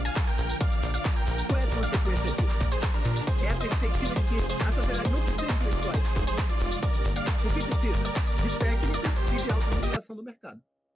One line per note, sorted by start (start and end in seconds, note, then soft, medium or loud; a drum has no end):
0.00 3.24 D3 medium
0.00 6.79 F3 medium
0.00 3.24 A#3 medium
0.00 1.45 F4 medium
0.05 0.25 F5 medium
0.05 0.25 G#5 medium
0.05 closed hi-hat soft
0.05 tambourine medium
0.16 kick loud
0.16 clap loud
0.16 closed hi-hat medium
0.16 ride medium
0.16 tambourine medium
0.27 0.57 A#4 medium
0.27 0.57 G5 medium
0.27 0.57 G5 loud
0.27 closed hi-hat soft
0.27 tambourine soft
0.38 0.54 A#1 medium
0.38 open hi-hat loud
0.49 closed hi-hat soft
0.49 tambourine medium
0.60 0.90 D5 medium
0.60 0.90 F5 loud
0.60 kick loud
0.60 closed hi-hat medium
0.60 ride medium
0.60 tambourine medium
0.72 closed hi-hat soft
0.72 tambourine soft
0.83 0.99 A#1 loud
0.83 open hi-hat loud
0.94 1.14 D5 medium
0.94 1.14 F5 medium
0.94 closed hi-hat soft
0.94 tambourine medium
1.05 kick loud
1.05 clap loud
1.05 closed hi-hat medium
1.05 ride medium
1.05 tambourine medium
1.16 1.46 A#4 medium
1.16 1.46 G5 loud
1.16 closed hi-hat soft
1.16 tambourine soft
1.27 1.43 A#1 loud
1.27 open hi-hat loud
1.38 tambourine medium
1.49 1.79 A#4 medium
1.49 1.79 D5 loud
1.49 kick loud
1.49 closed hi-hat medium
1.49 ride medium
1.49 tambourine medium
1.60 closed hi-hat soft
1.60 tambourine soft
1.71 1.87 A#1 loud
1.71 open hi-hat loud
1.83 2.03 D5 medium
1.83 2.03 F5 medium
1.83 closed hi-hat soft
1.83 tambourine medium
1.94 kick loud
1.94 clap loud
1.94 closed hi-hat medium
1.94 ride medium
1.94 tambourine medium
2.05 2.35 A#4 medium
2.05 2.35 D5 loud
2.05 2.35 D5 medium
2.05 closed hi-hat soft
2.05 tambourine soft
2.16 2.32 A#1 medium
2.16 open hi-hat loud
2.27 closed hi-hat soft
2.27 tambourine medium
2.38 2.68 A#4 medium
2.38 2.68 D5 loud
2.38 2.68 D5 medium
2.38 kick loud
2.38 closed hi-hat medium
2.38 ride medium
2.38 tambourine medium
2.49 clap soft
2.49 closed hi-hat soft
2.49 tambourine soft
2.60 2.76 A#1 loud
2.60 kick medium
2.60 open hi-hat loud
2.72 2.92 G#4 medium
2.72 2.91 C5 medium
2.72 2.92 C5 medium
2.72 closed hi-hat soft
2.72 tambourine medium
2.83 kick loud
2.83 clap loud
2.83 closed hi-hat medium
2.83 ride medium
2.83 tambourine medium
2.94 3.24 D4 medium
2.94 3.24 A#4 loud
2.94 closed hi-hat soft
2.94 tambourine soft
3.05 3.21 A#2 medium
3.05 open hi-hat loud
3.16 tambourine medium
3.27 6.79 C3 medium
3.27 6.79 G#3 medium
3.27 5.03 F4 medium
3.27 3.57 G#4 medium
3.27 3.57 C5 loud
3.27 kick loud
3.27 closed hi-hat medium
3.27 ride medium
3.27 tambourine medium
3.38 closed hi-hat soft
3.38 tambourine soft
3.49 3.65 F1 loud
3.49 open hi-hat loud
3.60 3.80 C5 medium
3.60 3.80 D#5 medium
3.60 closed hi-hat soft
3.60 tambourine medium
3.72 kick loud
3.72 clap loud
3.72 closed hi-hat medium
3.72 ride medium
3.72 tambourine medium
3.83 4.13 F4 medium
3.83 4.13 D5 medium
3.83 4.13 D5 loud
3.83 closed hi-hat soft
3.83 tambourine soft
3.94 4.10 F1 medium
3.94 open hi-hat loud
4.05 closed hi-hat soft
4.05 tambourine medium
4.16 4.46 G#4 medium
4.16 4.46 C5 medium
4.16 kick loud
4.16 closed hi-hat medium
4.16 ride medium
4.16 tambourine medium
4.27 closed hi-hat soft
4.27 tambourine soft
4.38 4.54 F1 medium
4.38 open hi-hat loud
4.49 4.69 G#4 medium
4.49 4.69 C5 medium
4.49 closed hi-hat soft
4.49 tambourine medium
4.60 kick loud
4.60 clap loud
4.60 closed hi-hat medium
4.60 ride medium
4.60 tambourine medium
4.72 5.01 F4 medium
4.72 5.01 D5 medium
4.72 5.01 D5 loud
4.72 closed hi-hat soft
4.72 tambourine soft
4.83 4.99 F1 loud
4.83 open hi-hat loud
4.94 tambourine medium
5.05 5.35 G#4 medium
5.05 5.35 C5 loud
5.05 kick loud
5.05 closed hi-hat medium
5.05 ride medium
5.05 tambourine medium
5.16 closed hi-hat soft
5.16 tambourine soft
5.27 5.43 F1 loud
5.27 open hi-hat loud
5.38 5.58 C5 medium
5.38 5.58 D#5 medium
5.38 closed hi-hat soft
5.38 tambourine medium
5.49 kick loud
5.49 clap loud
5.49 closed hi-hat medium
5.49 ride medium
5.49 tambourine medium
5.60 5.90 F4 medium
5.60 5.90 D5 loud
5.60 5.90 D5 medium
5.60 closed hi-hat soft
5.60 tambourine soft
5.71 5.87 F1 medium
5.71 open hi-hat loud
5.83 closed hi-hat soft
5.83 tambourine medium
5.94 6.24 G#4 medium
5.94 6.24 C5 medium
5.94 kick loud
5.94 closed hi-hat medium
5.94 ride medium
5.94 tambourine medium
6.05 clap soft
6.05 closed hi-hat soft
6.05 tambourine soft
6.16 6.32 F1 loud
6.16 kick medium
6.16 open hi-hat loud
6.27 6.47 G#4 medium
6.27 6.47 C5 medium
6.27 closed hi-hat soft
6.27 tambourine medium
6.38 kick loud
6.38 clap loud
6.38 closed hi-hat medium
6.38 ride medium
6.38 tambourine medium
6.49 6.79 F4 medium
6.49 6.79 D5 medium
6.49 6.79 D5 loud
6.49 closed hi-hat soft
6.49 tambourine soft
6.60 6.76 F1 loud
6.60 open hi-hat loud
6.71 tambourine medium
6.83 9.97 D3 medium
6.83 9.97 G3 medium
6.83 9.97 A#3 medium
6.83 8.59 G4 medium
6.83 7.12 A#4 medium
6.83 7.13 D5 loud
6.83 kick loud
6.83 closed hi-hat loud
6.83 ride medium
6.83 tambourine medium
6.94 closed hi-hat soft
6.94 tambourine soft
7.05 7.21 G1 loud
7.05 open hi-hat loud
7.16 7.36 D5 medium
7.16 7.36 F5 medium
7.16 closed hi-hat soft
7.16 tambourine medium
7.27 kick loud
7.27 clap loud
7.27 closed hi-hat loud
7.27 ride medium
7.27 tambourine medium
7.38 7.68 A#4 medium
7.38 7.68 D5 medium
7.38 7.68 D5 loud
7.38 closed hi-hat soft
7.38 tambourine soft
7.49 7.65 G1 medium
7.49 open hi-hat loud
7.60 closed hi-hat soft
7.60 tambourine medium
7.71 8.01 A#4 medium
7.71 8.01 D5 loud
7.71 kick loud
7.71 closed hi-hat loud
7.71 ride medium
7.71 tambourine medium
7.83 closed hi-hat soft
7.83 tambourine soft
7.94 8.10 G1 medium
7.94 open hi-hat loud
8.05 8.25 A#4 medium
8.05 8.25 D5 medium
8.05 closed hi-hat soft
8.05 tambourine medium
8.16 kick loud
8.16 clap loud
8.16 closed hi-hat loud
8.16 ride medium
8.16 tambourine medium
8.27 8.57 A#4 medium
8.27 8.57 D5 medium
8.27 8.57 D5 loud
8.27 closed hi-hat soft
8.27 tambourine soft
8.38 8.54 G1 loud
8.38 open hi-hat loud
8.49 tambourine medium
8.60 8.90 G4 medium
8.60 8.90 A#4 loud
8.60 kick loud
8.60 closed hi-hat medium
8.60 ride medium
8.60 tambourine medium
8.72 closed hi-hat soft
8.72 tambourine soft
8.83 8.98 G1 loud
8.83 open hi-hat loud
8.94 9.14 A#4 medium
8.94 9.14 D5 loud
8.94 9.14 D5 medium
8.94 closed hi-hat soft
8.94 tambourine medium
9.05 kick loud
9.05 clap loud
9.05 closed hi-hat loud
9.05 ride medium
9.05 tambourine medium
9.16 9.46 G4 medium
9.16 9.46 C5 loud
9.16 9.46 C5 medium
9.16 closed hi-hat soft
9.16 tambourine soft
9.27 9.43 G1 medium
9.27 open hi-hat loud
9.38 closed hi-hat soft
9.38 tambourine medium
9.49 9.79 A#4 medium
9.49 9.79 D5 loud
9.49 kick loud
9.49 closed hi-hat loud
9.49 ride medium
9.49 tambourine medium
9.61 clap soft
9.61 closed hi-hat soft
9.61 tambourine soft
9.72 9.87 G1 loud
9.72 kick medium
9.72 open hi-hat loud
9.83 9.97 G4 medium
9.83 9.97 D#5 medium
9.83 closed hi-hat soft
9.83 tambourine medium
9.94 kick loud
9.94 clap loud
9.94 closed hi-hat loud
9.94 ride medium
9.94 tambourine medium